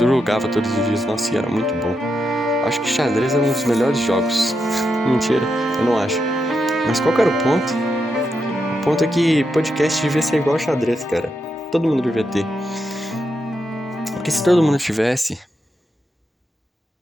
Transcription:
Already playing: steel-string acoustic guitar A#2 F3 D4 A#4, string section C3 A#3 D4, cello F3
0.28 cello A#3, steel-string acoustic guitar C4, flute F4
0.71 steel-string acoustic guitar D4
1.14 cello A#3, flute F4
1.56 cello C4, steel-string acoustic guitar D4, flute A4
1.98 steel-string acoustic guitar A#2, string section D3 F4, cello D4, flute A#4
2.42 steel-string acoustic guitar D4
2.83 steel-string acoustic guitar A#3, cello C4, flute F4
3.26 steel-string acoustic guitar D4
3.66 cello A#3, flute F4, steel-string acoustic guitar A#4
4.07 steel-string acoustic guitar D4
4.47 string section D#3 A3, steel-string acoustic guitar F3, cello A3, flute F4
4.89 steel-string acoustic guitar D#4
5.29 steel-string acoustic guitar C4, cello C4, flute A4
5.69 steel-string acoustic guitar D#4
6.08 cello C4, steel-string acoustic guitar A4, flute A4
6.49 steel-string acoustic guitar D#4, cello D#4, flute C5
6.87 steel-string acoustic guitar A#2, string section C3 A#3 D4, cello C4, flute F4
7.28 steel-string acoustic guitar D4
7.68 cello A#3, steel-string acoustic guitar C4, flute F4
8.08 steel-string acoustic guitar D4
8.14 cello C4, flute A4
8.24 cello A#3, flute G4
8.31 cello A3, flute F4
8.40 cello A#3, flute G4
8.49 cello G3, flute D4, steel-string acoustic guitar A#4
8.89 cello F3, steel-string acoustic guitar D4, flute D4
9.30 steel-string acoustic guitar C3, string section C3 D#4, cello D#3, flute C4
9.74 steel-string acoustic guitar D#4
10.15 steel-string acoustic guitar A#3
10.58 steel-string acoustic guitar D#4
11.01 steel-string acoustic guitar G4
11.43 steel-string acoustic guitar D#4
11.86 steel-string acoustic guitar C3 G4, cello G3
12.07 steel-string acoustic guitar A#3
12.29 steel-string acoustic guitar G4
12.48 steel-string acoustic guitar D#4
12.69 steel-string acoustic guitar G4
12.91 steel-string acoustic guitar D#4
13.11 steel-string acoustic guitar C3 G4, cello A#3
13.52 cello A3, steel-string acoustic guitar G4
13.72 steel-string acoustic guitar D#4
13.93 steel-string acoustic guitar G4
13.97 cello A#3
14.05 cello A3
14.13 cello G3, steel-string acoustic guitar D#4
14.23 cello A3
14.33 steel-string acoustic guitar A#2 G4, cello G3
14.54 steel-string acoustic guitar A#3
14.72 steel-string acoustic guitar G4

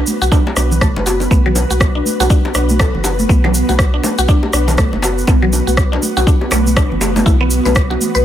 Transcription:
Already playing: ambient pad B3 F#4 B4
0.07 high conga, shaker
0.21 sub bass B1, synth arpeggio sound F#4, muted conga, shaker
0.32 synth arpeggio sound D4, kick, low bongo, shaker
0.46 high bongo, high conga
0.56 sub bass B1, synth arpeggio sound D4, cross-stick, low bongo, muted conga, shaker
0.71 low conga, shaker
0.81 synth arpeggio sound A4, kick, cross-stick, high conga, low conga, shaker
0.96 sub bass F#1, low bongo, muted conga, high conga
1.06 synth arpeggio sound F#4, high bongo, shaker
1.20 low bongo, shaker
1.31 sub bass B1, synth arpeggio sound B3, kick, muted conga, high conga, shaker
1.46 synth arpeggio sound F#3, low conga
1.55 low bongo, shaker
1.70 sub bass B1, synth arpeggio sound F#4, muted conga, high conga, shaker
1.80 kick, cross-stick, low bongo, shaker
1.95 synth arpeggio sound D4
2.05 high conga, shaker
2.20 sub bass B1, synth arpeggio sound F#4, low bongo, muted conga, shaker
2.30 synth arpeggio sound D4, kick, shaker
2.45 high bongo, low bongo
2.54 sub bass B1, synth arpeggio sound D4, cross-stick, muted conga, shaker
2.69 high conga, shaker
2.79 synth arpeggio sound A4, kick, cross-stick, low bongo, shaker
2.94 sub bass F#1, muted conga, low conga
3.04 synth arpeggio sound F#4, high bongo, low bongo, shaker
3.19 high conga, shaker
3.29 sub bass B1, synth arpeggio sound B3, kick, muted conga, high conga, shaker
3.44 synth arpeggio sound F#3, low bongo, low conga
3.54 shaker
3.69 sub bass B1, synth arpeggio sound F#4, low bongo, muted conga, high conga, shaker
3.79 kick, cross-stick, shaker
3.94 synth arpeggio sound D4
4.04 low bongo, high conga, shaker
4.18 sub bass B1, synth arpeggio sound F#4, muted conga, shaker
4.28 synth arpeggio sound D4, kick, low bongo, shaker
4.43 high bongo, high conga
4.53 sub bass B1, synth arpeggio sound D4, cross-stick, muted conga, shaker
4.68 low bongo, low conga, shaker
4.78 synth arpeggio sound A4, kick, cross-stick, high conga, low conga, shaker
4.93 sub bass F#1, low bongo, muted conga, high conga
5.02 synth arpeggio sound F#4, high bongo, shaker
5.18 shaker
5.27 sub bass B1, synth arpeggio sound B3, kick, low bongo, muted conga, high conga, shaker
5.42 synth arpeggio sound F#3, low conga
5.53 low bongo, shaker
5.67 sub bass B1, synth arpeggio sound F#4, muted conga, high conga, shaker
5.77 kick, cross-stick, shaker
5.92 synth arpeggio sound D4, low bongo
6.02 high conga, shaker
6.17 sub bass B1, synth arpeggio sound F#4, low bongo, muted conga, shaker
6.27 synth arpeggio sound D4, kick, shaker
6.41 high bongo
6.51 sub bass B1, synth arpeggio sound A3, cross-stick, low bongo, muted conga, shaker
6.67 high conga, shaker
6.76 synth arpeggio sound D4, kick, cross-stick, low bongo, shaker
6.91 sub bass F#1, muted conga, low conga
7.01 synth arpeggio sound A3, high bongo, shaker
7.16 low bongo, high conga, shaker
7.26 sub bass B1, ambient pad E3, synth arpeggio sound E4, kick, low bongo, muted conga, high conga, shaker
7.41 synth arpeggio sound B3, low conga
7.50 shaker
7.65 sub bass B1, synth arpeggio sound B4, low bongo, muted conga, high conga, shaker
7.75 kick, cross-stick, shaker
7.90 synth arpeggio sound F#4, low bongo
8.01 high conga, shaker
8.15 sub bass B1, synth arpeggio sound B4, muted conga, shaker

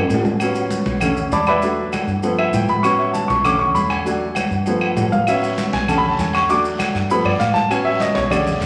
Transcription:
0.09 fingered electric bass A2, high conga, low agogo, maracas
0.14 low timbale
0.25 high conga, low timbale, maracas
0.40 grand piano F#3 B3 C#4, high conga, low agogo, claves, maracas
0.55 high conga, low agogo, maracas
0.70 high conga, maracas
0.86 fingered electric bass B1, high conga, low agogo, maracas
1.00 grand piano D3 A3 C#4, high conga, low conga, low agogo, claves, maracas
1.17 high conga, low conga, maracas
1.32 fingered electric bass E2, grand piano D5 A5 B5 D6, high conga, low agogo, maracas
1.46 grand piano B4 D5 E5 B5, high conga, low agogo, claves, maracas
1.62 grand piano F#3 A3 D4, high conga, low agogo, maracas
1.78 high conga
1.93 high conga, low agogo, claves, maracas
2.07 fingered electric bass G2, maracas
2.23 grand piano F3 A3 B3, high conga, low agogo, maracas
2.39 grand piano E5, high conga, low agogo, claves
2.53 fingered electric bass A2, grand piano G5, high conga, low agogo, maracas
2.69 grand piano B5, high conga, maracas
2.83 grand piano F#3 B3 C#4 C#6, high conga, low agogo, claves, maracas
2.99 grand piano E5, high conga, low agogo
3.13 grand piano A5, high conga, maracas
3.28 fingered electric bass B1, grand piano C#6, high conga, low agogo, maracas
3.44 grand piano D3 A3 C#4 D6, high conga, low conga, low agogo, claves, maracas
3.59 grand piano C#6, high conga, low conga
3.75 fingered electric bass E2, grand piano B5, high conga, low agogo, maracas
3.90 grand piano G#5, low agogo, claves, maracas
4.05 grand piano F#3 A3 D4, high conga, low agogo, maracas
4.22 high conga
4.35 high conga, low agogo, claves, maracas
4.51 fingered electric bass G2, maracas
4.66 grand piano F3 A3 B3, high conga, low agogo, maracas
4.81 high conga, low agogo, claves
4.97 fingered electric bass A2, high conga, low timbale, low agogo, maracas
5.12 grand piano F5, high conga, maracas
5.27 grand piano F#3 B3 C#4 E5, high conga, low agogo, long guiro, claves, maracas
5.43 high conga, low agogo, maracas
5.58 high conga, short guiro, maracas
5.73 fingered electric bass B1, grand piano G#5, high conga, low agogo, short guiro, maracas
5.88 grand piano D3 A3 C#4 A5, high conga, low conga, low agogo, long guiro, claves, maracas
5.98 grand piano B5
6.04 high conga, low conga
6.09 grand piano A5
6.18 fingered electric bass E2, grand piano G#5, high conga, low agogo, short guiro, maracas
6.33 grand piano C#6, low agogo, short guiro, claves, maracas
6.49 grand piano F#3 A3 D4 D6, high conga, low agogo, long guiro, maracas
6.64 high conga, maracas
6.79 high conga, low agogo, short guiro, claves, maracas
6.95 fingered electric bass G2, short guiro, maracas
7.10 grand piano F3 A3 B3 B5, high conga, low agogo, long guiro, maracas
7.25 fingered electric bass G2, grand piano D5, high conga, low agogo, claves
7.40 fingered electric bass A2, grand piano F5, high conga, low agogo, short guiro, maracas
7.54 grand piano A5, high conga, short guiro, maracas
7.70 grand piano F#3 B3 C#4 G#5, high conga, low agogo, long guiro, claves, maracas
7.85 grand piano E5, high conga, low agogo
8.00 grand piano D#5, high conga, short guiro, maracas
8.15 fingered electric bass B1, grand piano C#5, high conga, low agogo, short guiro, maracas
8.30 grand piano C#3 D3 A3 D5, high conga, low conga, low agogo, long guiro, claves, maracas
8.46 high conga, low conga, maracas
8.61 fingered electric bass E2, high conga, low agogo, short guiro, maracas

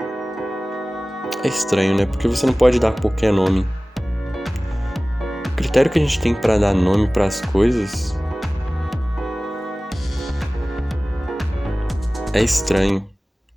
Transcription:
0.00 woodwind section D#3 G#3 B3 F#4, grand piano D#4 F#4 G#4 B4
0.37 grand piano D#4 F#4 G#4 B4
1.23 grand piano D#4 F#4 G#4 B4
1.49 grand piano B5
1.98 fm bass C#2, grand piano C#4 D#4 G#4 C#5, woodwind section C#4 G#4, kick
2.10 grand piano C#4 D#4 G#4 C#5
2.48 fm bass G#1, kick, clap
2.72 fm bass C#2, grand piano C#4 D#4 G#4 A#4
2.97 kick
3.47 kick, clap
3.96 fm bass A#1, woodwind section C#3 F3 A#3 F4, grand piano C#4 F4 A#4 C#5, kick
4.33 grand piano C#4 F4 A#4 C#5
4.46 fm bass F2, kick, clap
4.71 fm bass A#1, grand piano G#5
4.96 grand piano A#5, kick
5.20 grand piano C#4 F4 A#4 C#5
5.33 grand piano A#5
5.45 grand piano G#5, kick, clap
5.70 grand piano F#5
5.95 fm bass D#2, woodwind section F#3 D#4, grand piano D#4 F#4 A#4 C#5, kick
6.07 grand piano D#4 F#4 A#4 D#5
6.45 fm bass A#1, kick, clap
6.69 fm bass D#2, grand piano D#4 F#4 A#4 C#5
6.94 kick
7.43 kick, clap
7.93 fm bass D#2, woodwind section D#3 G#3 B3 F#4, grand piano D#4 F#4 G#4 B4, kick
8.30 grand piano D#4 F#4 G#4 B4
8.43 fm bass D#2, kick, clap
8.68 fm bass D#2
8.93 kick
9.17 grand piano D#4 F#4 G#4 B4
9.42 grand piano D#5
9.91 fm bass C#2, woodwind section C#3 G#3 B3 F4, grand piano C#4 F4 G#4 B4, kick, crash
10.16 grand piano C#4 F4 G#4 B4
10.29 fm bass C#2
10.41 kick, clap
10.53 grand piano C#4 F4 G#4 A#4
10.78 fm bass C#2
10.91 grand piano C#4 F4 G#4 B4, kick
11.28 grand piano C#4 F4 G#4 A#4
11.40 fm bass D#2, kick, clap
11.52 grand piano C#4 F4 G#4 C#5
11.65 fm bass G#1, woodwind section D#3 F#4, grand piano D#4 F#4 G#4 B4
11.90 kick, shaker
12.03 shaker
12.14 grand piano D#4 F#4 G#4 B4, shaker
12.27 fm bass G#1, shaker
12.39 kick, clap, shaker
12.52 grand piano D#4 F#4 G#4 A#4, shaker
12.64 shaker
12.77 fm bass G#1, shaker

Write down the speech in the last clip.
é estranho, né? Porque você não pode dar qualquer nome. O critério que a gente tem para dar nome para as coisas é estranho.